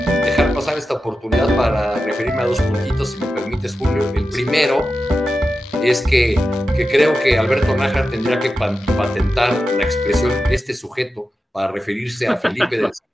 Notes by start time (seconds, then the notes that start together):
0.07 D2 D4 G4 B4 D5, bombo rim, high conga, low conga, short guiro
0.23 bombo rim, short guiro
0.38 G1 F4 G4 B4 D5, bombo low, high conga, high timbale, long guiro
1.32 G1 F4 G4 B4 D5, bombo low, high conga, high timbale, long guiro
1.48 G1 F4 G4 B4 D5, bombo low, high conga, high timbale, long guiro
1.64 C2 C5, bombo low, bombo rim, high conga, long guiro
1.95 E4 G4 C5 D5, bombo rim, high conga, short guiro
2.11 bombo rim, short guiro
2.27 G2 E5, bombo rim, high conga, long guiro
2.43 C5
2.58 G2 E4 G4 A4 D5, bombo low, bombo rim, high conga, short guiro
2.74 C5 D5, bombo rim, short guiro
2.82 C5
2.89 C2 G4, bombo low, bombo rim, high conga, long guiro
3.21 E4 G4 C5, bombo rim, high conga, short guiro
3.37 bombo rim, short guiro
3.53 G2, bombo rim, high conga, long guiro
3.84 G2 E4 G4 B4, bombo low, bombo rim, high conga, short guiro
4.00 bombo rim, short guiro
4.16 G1 G4, bombo low, bombo rim, high conga, long guiro
4.31 G4
4.47 D4 G4 A4 B4, bombo rim, high conga, short guiro
4.63 B4, bombo rim, short guiro
4.79 D2, bombo rim, high conga, long guiro
5.10 D2 D4 G4 B4, bombo low, bombo rim, high conga, short guiro
5.26 D5, bombo rim, short guiro
5.42 G1, bombo low, bombo rim, high conga, long guiro
5.73 D4 G4 B4, bombo rim, high conga, short guiro
5.89 bombo rim, short guiro
6.05 D2, bombo rim, high conga, long guiro
6.36 G2 D4 G4 B4, bombo low, bombo rim, high conga, short guiro
6.52 bombo rim, short guiro
6.68 C2 C5, bombo low, bombo rim, high conga, high timbale, long guiro
6.99 E4 G4 C5 D5, bombo rim, high conga, high timbale, short guiro
7.15 bombo rim, high timbale, short guiro
7.31 G2 E5, bombo rim, high conga, high timbale, long guiro
7.47 C5
7.62 G2 E4 G4 C5 D5, bombo low, bombo rim, high conga, high timbale, short guiro
7.78 C5, bombo rim, high timbale, short guiro
7.94 C2 G4, bombo low, bombo rim, high conga, high timbale, long guiro
8.25 E4 G4 C5, bombo rim, high conga, high timbale, short guiro
8.41 bombo rim, high timbale, short guiro
8.56 G2, bombo rim, high conga, high timbale, long guiro
8.88 G2 E4 G4 C5, bombo low, bombo rim, high conga, high timbale, low timbale, short guiro
9.04 bombo rim, high timbale, short guiro
9.20 G1 G4, bombo low, bombo rim, high conga, high timbale, long guiro
9.36 G4
9.50 D4 G4 A4 B4, bombo rim, high conga, high timbale, short guiro
9.67 B4, bombo rim, high timbale, short guiro
9.82 D2, bombo rim, high conga, high timbale, long guiro
10.13 D2 D4 G4 B4, bombo low, bombo rim, high conga, high timbale, short guiro
10.29 D5, bombo rim, high timbale, short guiro
10.45 G1, bombo low, bombo rim, high conga, high timbale, long guiro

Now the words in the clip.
dejar pasar esta oportunidad para referirme a dos puntitos, si me permites, Julio. El primero es que, que creo que Alberto Nájar tendría que patentar la expresión este sujeto para referirse a Felipe del